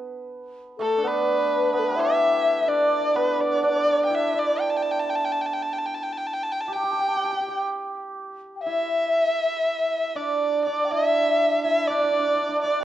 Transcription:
0.00 0.79 A3 medium
0.00 1.04 B3 soft
0.00 0.64 D4 soft
0.78 5.22 A3 medium
0.78 1.05 A4 medium
0.78 1.09 A4 medium
0.98 2.68 D4 medium
1.03 1.73 B3 medium
1.03 1.73 B4 medium
1.07 1.75 B4 medium
1.73 3.15 B3 medium
1.73 1.81 B4 medium
1.73 2.01 B4 medium
1.79 1.86 A4 medium
1.85 1.97 B4 medium
1.90 5.04 G4 medium
1.95 2.61 E4 medium
1.95 2.70 E5 loud
1.95 2.62 E5 medium
2.61 4.10 E4 medium
2.61 2.70 E5 medium
2.68 3.38 D4 medium
2.68 3.15 D5 medium
2.68 3.18 D5 medium
3.15 7.28 B3 medium
3.15 3.66 B4 medium
3.15 3.42 B4 medium
3.39 3.63 D4 medium
3.39 3.64 D5 medium
3.63 4.34 D4 medium
3.63 3.71 D5 medium
3.63 4.03 D5 medium
3.70 3.78 B4 medium
3.76 4.34 D5 medium
4.06 4.16 G5 medium
4.10 7.58 E4 medium
4.15 4.41 E5 medium
4.34 8.07 D4 medium
4.34 4.58 D5 medium
4.39 4.62 D5 medium
4.61 4.72 G5 medium
4.70 4.79 A5 medium
4.77 4.84 G5 medium
4.83 4.93 A5 medium
4.91 5.01 G5 medium
5.00 5.12 A5 medium
5.10 5.17 G5 medium
5.16 5.27 A5 medium
5.25 5.34 G5 medium
5.33 5.43 A5 medium
5.42 5.48 G5 medium
5.46 5.55 A5 medium
5.53 5.64 G5 medium
5.62 5.75 A5 medium
5.73 5.80 G5 medium
5.79 5.87 A5 medium
5.86 5.96 G5 medium
5.94 6.05 A5 medium
6.03 6.14 G5 medium
6.13 6.19 A5 medium
6.17 6.28 G5 medium
6.27 6.35 A5 medium
6.33 6.45 G5 medium
6.43 6.53 A5 medium
6.52 6.62 G5 medium
6.61 6.74 A5 medium
6.68 6.75 G4 medium
6.68 6.77 G5 medium
6.73 6.83 G4 medium
6.73 7.64 G5 medium
6.73 6.86 A5 medium
6.83 6.92 G4 medium
6.83 6.93 G5 medium
6.91 6.99 G4 soft
6.91 7.02 A5 medium
6.99 7.08 G4 soft
6.99 7.10 G5 medium
7.08 7.16 G4 soft
7.08 7.18 A5 medium
7.16 7.24 G4 medium
7.16 7.26 G5 medium
7.24 7.32 G4 soft
7.24 7.33 A5 medium
7.32 7.40 G4 medium
7.32 7.60 G5 medium
7.40 7.48 G4 soft
7.48 10.62 G4 medium
8.56 8.63 G5 soft
8.62 9.63 E5 medium
8.62 10.18 E5 medium
8.66 10.91 E4 medium
9.65 10.17 E5 medium
10.15 10.66 D4 medium
10.15 10.64 D5 medium
10.65 11.90 D4 medium
10.65 10.93 D5 medium
10.65 10.86 D5 medium
10.85 10.93 G5 soft
10.91 11.64 E4 medium
10.91 11.64 E5 medium
10.91 11.63 E5 medium
11.63 12.84 E4 medium
11.63 11.88 E5 medium
11.63 11.89 E5 medium
11.87 11.99 D4 medium
11.87 11.96 D5 medium
11.87 12.61 D5 medium
11.95 12.04 E5 medium
11.99 12.04 D4 soft
11.99 12.61 D5 medium
12.04 12.11 D4 medium
12.11 12.19 D4 soft
12.19 12.27 D4 soft
12.27 12.35 D4 soft
12.35 12.42 D4 soft
12.43 12.48 D4 soft
12.49 12.64 D4 medium
12.62 12.84 D4 medium
12.62 12.84 D5 medium
12.80 12.84 G4 medium

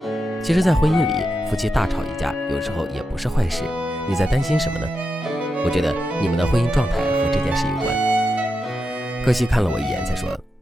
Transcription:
0.00 0.85 A2 soft
0.00 0.85 C#4 soft
0.00 0.85 F#4 soft
0.04 0.92 A2 medium
0.04 0.93 C#4 medium
0.04 0.64 C#5 medium
0.62 0.91 A5 medium
0.86 1.73 C4 soft
0.86 1.74 D#4 soft
0.86 1.75 G#4 soft
0.90 1.74 G#2 soft
0.90 1.77 G#2 medium
0.90 1.78 D#4 medium
0.90 1.21 F#5 medium
1.19 1.51 E5 medium
1.49 1.81 D#5 medium
1.73 3.49 C#4 soft
1.73 3.49 E4 soft
1.73 3.50 G#4 soft
1.77 2.62 C#3 soft
1.77 2.65 C#3 medium
1.77 2.59 E4 soft
1.77 3.27 C#5 medium
2.65 3.51 C#2 soft
2.65 3.53 C#2 soft
2.65 2.73 E4 medium
2.95 3.03 F#4 medium
3.25 3.53 G#4 soft
3.50 5.20 B3 soft
3.50 5.21 E4 soft
3.50 5.21 G#4 soft
3.50 4.13 B4 medium
3.54 4.37 E2 soft
3.54 4.37 E2 medium
3.54 4.15 B4 medium
4.12 4.26 G#5 medium
4.12 4.27 G#5 medium
4.26 4.32 F#5 medium
4.26 4.41 F#5 medium
4.39 5.29 E3 medium
4.39 5.23 E3 soft
4.39 4.96 E5 medium
4.39 4.97 E5 medium
4.97 5.27 D#5 medium
4.97 5.04 D#5 medium
5.22 6.89 B3 soft
5.22 6.90 E4 soft
5.22 6.91 G#4 soft
5.22 5.39 D5 medium
5.26 6.07 D3 medium
5.26 6.11 D3 medium
5.26 5.40 D5 medium
5.40 5.46 B4 medium
5.40 5.54 B4 medium
5.54 5.68 C#5 medium
5.54 5.69 C#5 medium
5.69 5.75 B4 medium
5.69 5.83 B4 medium
5.82 5.97 C#5 medium
5.82 5.99 C#5 medium
5.96 6.11 A4 medium
5.96 6.14 A4 medium
6.10 6.97 E3 medium
6.10 6.92 E3 medium
6.10 6.28 B4 medium
6.10 6.26 B4 medium
6.26 6.39 A4 medium
6.26 6.42 A4 medium
6.39 6.52 B4 medium
6.39 6.54 B4 medium
6.53 6.59 C#5 medium
6.53 6.61 C#5 medium
6.66 6.94 D5 medium
6.66 6.96 D5 medium
6.91 7.75 C#4 soft
6.91 7.76 E4 soft
6.91 7.77 A4 soft
6.95 7.77 C#3 medium
6.95 7.83 C#3 medium
6.95 7.50 C#5 medium
6.95 7.56 C#5 medium
7.51 7.59 A5 medium
7.51 7.81 A5 medium
7.76 8.62 C#4 medium
7.76 8.62 E4 soft
7.76 8.63 A4 medium
7.80 8.62 A2 medium
7.80 8.66 A2 medium
7.80 8.39 F#5 loud
7.80 8.37 F#5 medium
8.37 8.65 E5 medium
8.37 8.68 E5 medium
8.62 10.33 B3 soft
8.62 10.34 D#4 soft
8.62 10.35 F#4 soft
8.66 9.48 B2 soft
8.66 9.51 B2 medium
8.66 9.50 D#5 medium
8.66 9.40 D#5 medium
9.52 10.35 F#2 medium
9.67 9.83 E5 medium
9.67 9.84 E5 medium
9.81 9.97 F#5 medium
9.81 9.99 F#5 medium
9.96 10.12 E5 medium
9.96 10.14 E5 medium
10.11 10.25 D#5 medium
10.11 10.28 D#5 medium
10.26 10.32 C#5 medium
10.26 10.35 C#5 medium

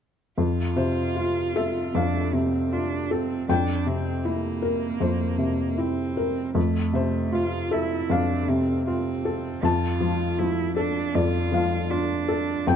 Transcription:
0.38 1.91 F2 soft
0.38 1.96 F4 soft
0.76 1.39 C3 soft
0.76 1.51 C5 soft
1.16 1.79 F4 soft
1.56 2.18 A4 soft
1.56 1.92 E5 soft
1.95 3.45 F2 soft
1.95 2.36 D4 soft
1.95 3.46 F5 soft
2.33 2.95 C3 soft
2.33 2.74 C4 soft
2.72 3.13 D4 soft
2.72 3.34 F4 soft
3.11 3.50 C4 soft
3.11 3.49 A4 soft
3.49 4.98 F2 soft
3.49 3.89 D4 soft
3.49 4.98 G5 medium
3.86 4.48 C3 soft
3.86 4.28 C4 soft
4.25 5.81 A#3 soft
4.25 4.86 E4 soft
4.62 5.24 A#4 soft
5.00 6.52 F2 soft
5.00 6.13 C5 soft
5.38 6.01 C3 soft
5.78 6.56 C4 soft
5.78 6.40 E4 soft
6.17 6.56 A#4 soft
6.55 8.06 F2 soft
6.55 7.36 A3 soft
6.93 7.56 C3 soft
6.93 7.68 C5 soft
7.32 7.95 F4 soft
7.32 7.74 F4 soft
7.71 8.13 E4 soft
7.71 8.33 A4 soft
7.71 8.08 E5 soft
8.10 9.59 F2 soft
8.10 8.51 D4 soft
8.10 9.60 F5 soft
8.48 9.10 C3 soft
8.48 8.86 C4 soft
8.87 9.64 C4 soft
8.87 9.48 F4 soft
9.25 9.63 A4 soft
9.63 11.11 F2 soft
9.63 10.40 F4 soft
9.63 11.12 A5 medium
10.00 10.38 F3 soft
10.39 11.00 F3 soft
10.39 10.76 E4 soft
10.77 11.16 D4 soft
10.77 11.38 A4 soft
11.14 12.63 F2 soft
11.14 11.92 F4 medium
11.14 11.51 D5 medium
11.52 12.13 F3 soft
11.52 12.63 F5 soft
11.90 12.68 D4 soft
11.90 12.51 F4 soft
12.29 12.67 A4 soft
12.66 12.75 F2 soft
12.66 12.75 C4 soft
12.66 12.75 G5 medium

